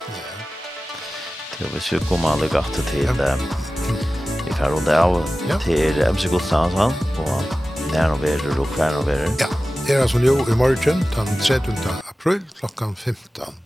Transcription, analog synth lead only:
2.01 2.67 C#5 loud
2.77 3.22 C#5 medium
3.27 4.17 C#5 loud
4.27 4.72 C#5 medium
4.76 5.92 B4 loud
6.02 6.67 D5 loud
6.76 7.28 D5 medium
7.26 8.17 C#5 loud
8.26 8.78 B4 loud
8.77 9.92 A4 loud
10.01 10.67 E5 loud
10.77 11.22 E5 medium
11.27 12.01 F#5 loud

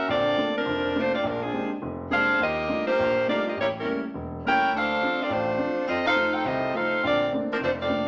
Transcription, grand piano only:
0.08 0.33 A#1 medium
0.08 0.33 D3 medium
0.37 0.56 A3 soft
0.37 0.56 A#3 soft
0.37 0.56 C4 soft
0.37 0.56 D4 medium
0.65 0.91 F1 medium
0.96 1.14 A3 medium
0.96 1.14 A#3 soft
0.96 1.14 C4 soft
0.96 1.14 D4 medium
1.24 1.49 A#1 medium
1.53 1.72 G#3 medium
1.53 1.72 A#3 soft
1.53 1.72 C4 soft
1.53 1.72 D4 soft
1.53 1.72 G4 medium
1.82 2.07 F1 medium
2.10 2.29 G#3 soft
2.10 2.29 A#3 soft
2.10 2.29 C4 soft
2.10 2.29 D4 soft
2.10 2.29 G4 medium
2.39 2.64 D#2 medium
2.68 2.87 G3 medium
2.68 2.87 A3 soft
2.68 2.87 D4 soft
2.68 2.87 D#4 medium
2.68 2.88 F4 medium
2.99 3.23 A#1 medium
3.28 3.46 G3 medium
3.28 3.46 A3 soft
3.28 3.46 D4 soft
3.28 3.46 D#4 soft
3.28 3.46 F4 medium
3.57 3.81 A1 medium
3.85 4.03 G3 soft
3.85 4.03 A3 soft
3.85 4.03 A#3 soft
3.85 4.04 C#4 medium
4.14 4.39 E1 medium
4.45 4.62 G3 soft
4.45 4.62 A3 soft
4.45 4.63 A#3 soft
4.45 4.63 C#4 medium
4.72 4.97 D2 medium
5.02 5.20 F3 soft
5.02 5.20 C4 soft
5.02 5.20 D4 medium
5.29 5.54 A1 medium
5.29 5.54 A2 medium
5.58 5.77 F3 soft
5.58 5.77 C4 soft
5.58 5.77 D4 medium
5.88 6.13 F2 medium
6.16 6.35 F3 soft
6.16 6.35 A3 soft
6.16 6.35 D#4 medium
6.45 6.70 C2 medium
6.45 6.70 C3 medium
6.74 6.92 F3 medium
6.74 6.93 A3 soft
6.74 6.93 D#4 medium
7.03 7.28 A#1 medium
7.03 7.28 D3 medium
7.33 7.51 A3 medium
7.33 7.51 A#3 soft
7.33 7.51 C4 soft
7.33 7.52 D4 medium
7.61 7.85 F1 medium
7.89 8.08 A3 medium
7.89 8.08 A#3 soft
7.89 8.08 C4 soft
7.89 8.08 D4 medium

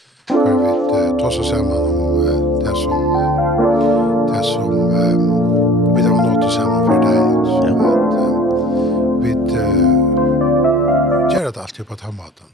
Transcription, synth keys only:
0.30 3.55 C4 medium
0.30 3.56 D4 medium
0.30 3.57 F4 medium
0.35 3.58 A4 medium
0.35 3.59 D5 medium
2.67 2.89 C6 medium
2.91 3.13 A5 medium
3.15 3.36 G5 medium
3.38 3.82 F5 medium
3.58 6.84 A#3 medium
3.58 6.84 D4 medium
3.58 6.85 F4 medium
3.63 5.92 A4 medium
3.63 5.93 D5 medium
5.96 6.18 A5 medium
6.19 6.41 F5 medium
6.42 6.64 D5 medium
6.66 7.10 A#4 medium
6.87 7.82 A#3 medium
6.87 7.82 C#4 medium
6.87 7.83 D#4 medium
6.87 7.83 F#4 medium
6.87 7.84 C#5 medium
7.79 11.38 A3 medium
7.79 11.38 C4 medium
7.79 11.38 D4 medium
7.84 11.38 F4 medium
7.84 7.91 B4 medium
7.93 10.16 C5 medium
10.17 10.39 C5 medium
10.41 10.63 D5 medium
10.64 10.86 E5 medium
10.88 11.10 F5 medium
11.11 11.33 D5 medium
11.35 11.38 C5 medium

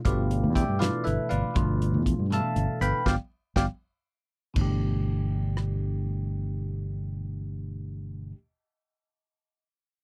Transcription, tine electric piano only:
0.05 0.74 B2 medium
0.05 0.75 F3 medium
0.05 0.75 A3 medium
0.05 0.75 D4 medium
0.05 0.52 F4 medium
0.05 0.54 G4 medium
0.05 0.52 B4 medium
0.05 0.52 D5 medium
0.05 0.52 F5 medium
0.55 0.80 G4 medium
0.55 0.79 D5 medium
0.55 0.80 E5 medium
0.55 0.80 G5 medium
0.79 1.49 B2 medium
0.79 1.49 E3 medium
0.79 1.50 A3 medium
0.79 1.50 D4 medium
0.79 1.03 E4 medium
0.79 1.04 F4 medium
0.79 1.04 B4 medium
0.79 1.05 D5 medium
0.79 1.04 F5 medium
1.04 1.29 E4 medium
1.04 1.29 A4 medium
1.04 1.29 B4 medium
1.04 1.29 E5 medium
1.29 1.55 F4 medium
1.29 2.02 B4 medium
1.29 2.02 D5 medium
1.29 2.01 F5 medium
1.55 2.24 B2 medium
1.55 2.25 F3 medium
1.55 2.25 A3 medium
1.55 2.25 D4 medium
1.55 2.25 F4 medium
2.30 3.00 B2 medium
2.30 3.00 E3 medium
2.30 3.00 A3 soft
2.30 3.01 D4 medium
2.30 3.01 A4 medium
2.30 2.79 E5 medium
2.30 2.79 F5 medium
2.30 2.79 A5 medium
2.81 3.06 B4 medium
2.81 3.05 F5 medium
2.81 3.05 G5 medium
2.81 3.06 B5 medium
3.06 3.15 F3 medium
3.06 3.14 G3 medium
3.06 3.14 B3 medium
3.06 3.14 D5 medium
3.06 3.14 F5 medium
3.06 3.14 G5 medium
3.56 3.65 F3 medium
3.56 3.65 G3 medium
3.56 3.65 B3 medium
3.56 3.65 D5 medium
3.56 3.65 F5 medium
3.56 3.64 G5 medium
4.54 8.30 B2 medium
4.54 8.32 E3 medium
4.54 8.33 A3 medium
4.59 8.35 D4 medium
4.59 8.37 G4 medium

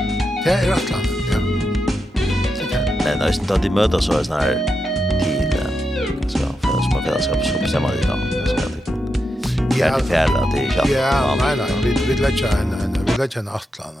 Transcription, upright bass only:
0.00 0.16 G#1 medium
0.48 0.72 B1 medium
0.91 1.02 G#2 medium
1.19 1.30 B1 medium
1.33 1.57 F#1 medium
1.60 1.73 G#2 medium
1.88 2.01 G#1 medium
2.03 muted upright bass stroke soft
2.17 2.41 F#1 medium
2.72 2.96 G#1 medium
3.00 3.13 C#2 medium
3.15 3.57 F#1 medium
3.56 3.80 D#2 medium
3.85 4.09 D#2 medium
4.12 4.25 A#1 medium
4.27 muted upright bass stroke soft
4.40 4.64 D#2 medium
4.96 5.20 F#2 medium
5.39 5.50 D#3 medium
5.52 6.01 C#2 medium
6.09 6.22 C#3 medium
6.37 6.49 C#2 loud
6.53 muted upright bass stroke soft
6.64 6.88 B1 medium
7.20 7.44 C#2 medium
7.48 7.61 F2 medium
7.64 8.05 D#2 medium
8.03 8.28 G#1 medium
8.32 8.56 G#1 medium
8.60 8.73 D#2 medium
8.75 muted upright bass stroke soft
8.88 9.12 G#1 medium
9.44 9.68 B1 medium
9.87 9.98 G#2 medium
10.16 10.27 B1 medium
10.28 10.52 F#1 medium
10.57 10.69 G#2 medium
10.85 10.98 G#1 medium
11.00 muted upright bass stroke soft
11.12 11.37 F#1 medium
11.69 11.93 G#1 medium
11.96 12.09 C#2 medium
12.11 12.54 F#1 medium
12.52 12.77 D#2 medium
12.80 13.05 D#2 medium
13.08 13.16 A#1 medium

